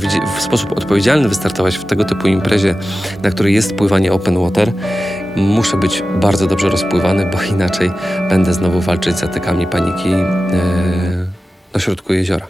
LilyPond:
<<
  \new Staff \with { instrumentName = "Harp" } { \time 6/8 \key b \minor \tempo 4. = 56 << { <e'' a''>4. fis''4 e''8 | d''4. b'4. | d''4 cis''8 b'8. cis''16 d''16 e''16 | d''4 e''8 d''4. |
fis''4 e''8 d''4. | } \\ { <cis'' d''>4. a'4 g'8 | fis'2.~ | fis'2.~ | fis'2. |
r2. | } >> }
  \new Staff \with { instrumentName = "Harp" } { \time 6/8 \key b \minor <d, e'>8 fis8 e'8 cis'8 fis8 cis'8 | g,8 fis8 d'8 b8 fis8 b8 | b,,16 fis'16 d'16 fis'16 gis16 fis16 gis16 fis16 d'16 gis16 fis'16 gis16 | b,,16 fis'16 e'16 fis'16 gis16 fis16 gis16 fis16 e'16 gis16 fis'16 gis16 |
b,,16 fis'16 cis'16 fis'16 b16 fis16 b16 fis16 cis'16 b16 fis'16 b16 | }
>>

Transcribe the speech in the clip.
w sposób odpowiedzialny wystartować w tego typu imprezie, na której jest pływanie open water, muszę być bardzo dobrze rozpływany, bo inaczej będę znowu walczyć z atykami paniki yy, na środku jeziora.